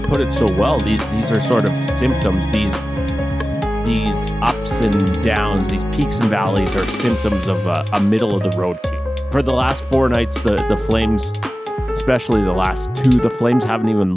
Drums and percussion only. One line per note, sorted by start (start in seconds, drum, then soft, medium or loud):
0.04 cross-stick medium
0.14 closed hi-hat medium
0.48 closed hi-hat medium
0.80 closed hi-hat medium
1.00 snare loud
1.00 clap loud
1.00 closed hi-hat medium
1.35 closed hi-hat medium
1.45 closed hi-hat medium
1.52 closed hi-hat soft
1.59 closed hi-hat soft
1.66 closed hi-hat medium
1.88 closed hi-hat medium
2.21 closed hi-hat medium
2.53 closed hi-hat medium
2.74 snare loud
2.74 clap loud
2.74 closed hi-hat medium
3.08 closed hi-hat medium
3.40 cross-stick medium
3.40 open hi-hat soft
3.62 closed hi-hat medium
3.95 closed hi-hat medium
4.27 closed hi-hat medium
4.48 snare loud
4.48 clap loud
4.48 closed hi-hat medium
4.82 closed hi-hat medium
4.93 closed hi-hat medium
5.00 closed hi-hat soft
5.07 closed hi-hat soft
5.14 closed hi-hat medium
5.36 closed hi-hat medium
5.69 closed hi-hat medium
6.01 closed hi-hat medium
6.22 snare loud
6.22 clap loud
6.22 closed hi-hat medium
6.56 closed hi-hat medium
6.66 snare medium
6.72 snare medium
6.78 snare medium
6.83 snare medium
6.88 snare medium
6.88 open hi-hat soft
6.94 snare medium
7.00 snare loud
7.05 snare loud
7.10 closed hi-hat medium
7.10 crash medium
7.43 closed hi-hat medium
7.75 closed hi-hat medium
7.87 closed hi-hat medium
7.96 snare loud
7.96 clap medium
7.96 closed hi-hat medium
8.19 closed hi-hat medium
8.52 closed hi-hat medium
8.84 closed hi-hat medium
9.17 closed hi-hat medium
9.49 closed hi-hat medium
9.70 snare loud
9.70 clap medium
9.70 closed hi-hat medium
9.93 closed hi-hat medium
10.14 closed hi-hat medium
10.36 snare medium
10.36 closed hi-hat medium
10.48 cross-stick medium
10.48 closed hi-hat medium
10.58 closed hi-hat medium
10.91 closed hi-hat medium
11.23 closed hi-hat medium
11.35 closed hi-hat medium
11.44 snare loud
11.44 clap medium
11.44 closed hi-hat medium
11.66 closed hi-hat medium
12.00 closed hi-hat medium
12.32 closed hi-hat medium
12.65 closed hi-hat medium
12.97 closed hi-hat soft
13.04 closed hi-hat medium
13.11 closed hi-hat medium